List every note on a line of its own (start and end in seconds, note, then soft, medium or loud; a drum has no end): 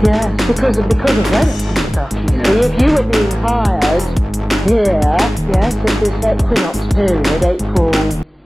0.05 0.55 G#1 loud
0.05 kick loud
0.05 closed hi-hat medium
0.14 snare soft
0.22 closed hi-hat loud
0.39 snare loud
0.39 closed hi-hat medium
0.56 0.89 G#1 loud
0.56 closed hi-hat loud
0.74 closed hi-hat medium
0.91 1.41 G#1 loud
0.91 kick loud
0.91 closed hi-hat loud
1.08 snare loud
1.08 closed hi-hat medium
1.25 snare medium
1.25 open hi-hat medium
1.34 snare medium
1.42 1.92 G#1 loud
1.42 kick loud
1.42 closed hi-hat medium
1.42 crash loud
1.59 closed hi-hat loud
1.76 snare loud
1.76 closed hi-hat medium
1.94 kick medium
1.94 closed hi-hat loud
2.11 2.61 G#1 loud
2.11 closed hi-hat medium
2.28 kick loud
2.28 closed hi-hat loud
2.45 snare loud
2.45 closed hi-hat medium
2.62 2.95 D#1 loud
2.62 open hi-hat medium
2.79 kick loud
2.79 closed hi-hat medium
2.88 snare soft
2.97 4.15 A1 loud
2.97 closed hi-hat loud
3.14 snare loud
3.14 closed hi-hat medium
3.31 closed hi-hat loud
3.48 closed hi-hat medium
3.65 kick loud
3.65 closed hi-hat loud
3.82 snare loud
3.82 closed hi-hat medium
3.99 open hi-hat medium
4.17 4.67 G#1 loud
4.17 kick loud
4.17 closed hi-hat medium
4.34 closed hi-hat loud
4.51 snare loud
4.51 closed hi-hat medium
4.68 kick medium
4.68 closed hi-hat loud
4.85 5.35 G#1 loud
4.85 closed hi-hat medium
5.02 kick loud
5.02 closed hi-hat loud
5.19 snare loud
5.19 closed hi-hat medium
5.37 5.69 D#1 loud
5.37 open hi-hat medium
5.54 kick loud
5.54 closed hi-hat medium
5.62 snare soft
5.71 6.21 G#1 loud
5.71 closed hi-hat medium
5.88 snare loud
5.88 closed hi-hat medium
6.05 closed hi-hat loud
6.22 6.55 G#1 loud
6.22 closed hi-hat medium
6.39 kick loud
6.39 closed hi-hat medium
6.57 snare loud
6.57 closed hi-hat medium
6.74 6.89 G#1 loud
6.74 open hi-hat medium
6.91 7.41 G#1 loud
6.91 kick loud
6.91 closed hi-hat medium
7.08 closed hi-hat medium
7.25 snare loud
7.25 closed hi-hat medium
7.42 kick medium
7.42 closed hi-hat medium
7.59 8.09 G#1 loud
7.59 closed hi-hat medium
7.76 kick loud
7.76 closed hi-hat medium
7.94 snare loud
7.94 closed hi-hat medium
8.11 8.23 D#1 loud
8.11 open hi-hat medium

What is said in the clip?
yes. Because of because of rents and stuff. You Yeah. see, if you were being hired here, yes, at this equinox period, April